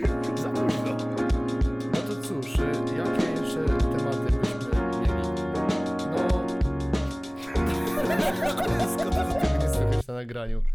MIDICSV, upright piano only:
0, 0, Header, 1, 2, 480
1, 0, Start_track
1, 0, Key_signature, -5, "minor"
1, 0, Tempo, 625000
1, 41, Time_signature, 4, 2, 24, 8
1, 7689, End_track
2, 0, Start_track
2, 0, Title_t, "Upright piano"
2, 0, Program_c, 0, 0
2, 15, Note_on_c, 0, 46, 79
2, 20, Note_on_c, 0, 56, 76
2, 26, Note_on_c, 0, 60, 73
2, 32, Note_on_c, 0, 61, 78
2, 38, Note_on_c, 0, 65, 88
2, 185, Control_c, 0, 64, 127
2, 249, Note_off_c, 0, 46, 0
2, 252, Note_off_c, 0, 56, 0
2, 255, Note_off_c, 0, 60, 0
2, 258, Note_off_c, 0, 61, 0
2, 261, Note_off_c, 0, 65, 0
2, 410, Note_on_c, 0, 46, 84
2, 416, Note_on_c, 0, 56, 76
2, 422, Note_on_c, 0, 60, 79
2, 428, Note_on_c, 0, 61, 75
2, 433, Note_on_c, 0, 63, 90
2, 697, Note_off_c, 0, 46, 0
2, 700, Note_off_c, 0, 56, 0
2, 703, Note_off_c, 0, 60, 0
2, 706, Note_off_c, 0, 61, 0
2, 709, Note_off_c, 0, 63, 0
2, 889, Note_on_c, 0, 46, 77
2, 895, Note_on_c, 0, 56, 73
2, 901, Note_on_c, 0, 60, 75
2, 906, Note_on_c, 0, 61, 72
2, 912, Note_on_c, 0, 65, 95
2, 1458, Note_off_c, 0, 46, 0
2, 1461, Note_off_c, 0, 56, 0
2, 1464, Note_off_c, 0, 60, 0
2, 1466, Note_off_c, 0, 61, 0
2, 1469, Note_off_c, 0, 65, 0
2, 1956, Note_on_c, 0, 46, 76
2, 1962, Note_on_c, 0, 56, 74
2, 1967, Note_on_c, 0, 60, 78
2, 1973, Note_on_c, 0, 61, 73
2, 1979, Note_on_c, 0, 65, 100
2, 2180, Note_off_c, 0, 46, 0
2, 2183, Note_off_c, 0, 56, 0
2, 2185, Note_off_c, 0, 60, 0
2, 2188, Note_off_c, 0, 61, 0
2, 2191, Note_off_c, 0, 65, 0
2, 2330, Note_on_c, 0, 46, 80
2, 2337, Note_on_c, 0, 56, 74
2, 2343, Note_on_c, 0, 60, 78
2, 2348, Note_on_c, 0, 61, 81
2, 2354, Note_on_c, 0, 65, 95
2, 2617, Note_off_c, 0, 46, 0
2, 2620, Note_off_c, 0, 56, 0
2, 2623, Note_off_c, 0, 60, 0
2, 2626, Note_off_c, 0, 61, 0
2, 2629, Note_off_c, 0, 65, 0
2, 2806, Note_on_c, 0, 46, 88
2, 2812, Note_on_c, 0, 56, 74
2, 2817, Note_on_c, 0, 60, 72
2, 2822, Note_on_c, 0, 61, 77
2, 2828, Note_on_c, 0, 65, 101
2, 3376, Note_off_c, 0, 46, 0
2, 3379, Note_off_c, 0, 56, 0
2, 3382, Note_off_c, 0, 60, 0
2, 3385, Note_off_c, 0, 61, 0
2, 3387, Note_off_c, 0, 65, 0
2, 3624, Note_on_c, 0, 54, 89
2, 3632, Note_on_c, 0, 58, 81
2, 3639, Note_on_c, 0, 61, 83
2, 3647, Note_on_c, 0, 65, 101
2, 3651, Control_c, 0, 64, 0
2, 3800, Control_c, 0, 64, 127
2, 3832, Note_off_c, 0, 54, 0
2, 3836, Note_off_c, 0, 58, 0
2, 3840, Note_off_c, 0, 61, 0
2, 3844, Note_off_c, 0, 65, 0
2, 3874, Note_on_c, 0, 54, 90
2, 3881, Note_on_c, 0, 58, 76
2, 3889, Note_on_c, 0, 61, 73
2, 3897, Note_on_c, 0, 65, 101
2, 4099, Note_off_c, 0, 54, 0
2, 4102, Note_off_c, 0, 58, 0
2, 4106, Note_off_c, 0, 61, 0
2, 4110, Note_off_c, 0, 65, 0
2, 4249, Note_on_c, 0, 54, 81
2, 4257, Note_on_c, 0, 58, 80
2, 4264, Note_on_c, 0, 61, 75
2, 4272, Note_on_c, 0, 63, 86
2, 4536, Note_off_c, 0, 54, 0
2, 4540, Note_off_c, 0, 58, 0
2, 4544, Note_off_c, 0, 61, 0
2, 4548, Note_off_c, 0, 63, 0
2, 4721, Note_on_c, 0, 54, 83
2, 4729, Note_on_c, 0, 58, 76
2, 4736, Note_on_c, 0, 61, 81
2, 4744, Note_on_c, 0, 65, 94
2, 5294, Note_off_c, 0, 54, 0
2, 5298, Note_off_c, 0, 58, 0
2, 5302, Note_off_c, 0, 61, 0
2, 5306, Note_off_c, 0, 65, 0
2, 5790, Note_on_c, 0, 54, 79
2, 5798, Note_on_c, 0, 58, 69
2, 5805, Note_on_c, 0, 61, 75
2, 5812, Note_on_c, 0, 65, 88
2, 6017, Note_off_c, 0, 54, 0
2, 6021, Note_off_c, 0, 58, 0
2, 6024, Note_off_c, 0, 61, 0
2, 6028, Note_off_c, 0, 65, 0
2, 6169, Note_on_c, 0, 54, 87
2, 6176, Note_on_c, 0, 58, 74
2, 6184, Note_on_c, 0, 61, 74
2, 6192, Note_on_c, 0, 65, 87
2, 6456, Note_off_c, 0, 54, 0
2, 6460, Note_off_c, 0, 58, 0
2, 6464, Note_off_c, 0, 61, 0
2, 6468, Note_off_c, 0, 65, 0
2, 6642, Note_on_c, 0, 54, 80
2, 6649, Note_on_c, 0, 58, 82
2, 6657, Note_on_c, 0, 61, 76
2, 6665, Note_on_c, 0, 65, 88
2, 6997, Note_on_c, 0, 78, 69
2, 7129, Note_off_c, 0, 78, 0
2, 7141, Note_on_c, 0, 77, 73
2, 7214, Note_off_c, 0, 54, 0
2, 7218, Note_off_c, 0, 58, 0
2, 7222, Note_off_c, 0, 61, 0
2, 7226, Note_off_c, 0, 65, 0
2, 7233, Note_off_c, 0, 77, 0
2, 7246, Note_on_c, 0, 75, 75
2, 7374, Note_off_c, 0, 75, 0
2, 7383, Note_on_c, 0, 73, 68
2, 7389, Note_on_c, 0, 70, 54
2, 7477, Note_off_c, 0, 70, 0
2, 7488, Note_on_c, 0, 70, 75
2, 7494, Note_on_c, 0, 66, 59
2, 7600, Note_off_c, 0, 66, 0
2, 7612, Note_on_c, 0, 66, 65
2, 7616, Note_on_c, 0, 63, 59
2, 7618, Note_off_c, 0, 70, 0
2, 7689, Note_off_c, 0, 63, 0
2, 7689, Note_off_c, 0, 66, 0
2, 7689, Note_off_c, 0, 73, 0
2, 7689, End_track
0, 0, End_of_file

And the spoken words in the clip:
Za późno. No to cóż, y, jakie jeszcze tematy byśmy mieli? No... Szkoda, że tego nie słychać na nagraniu.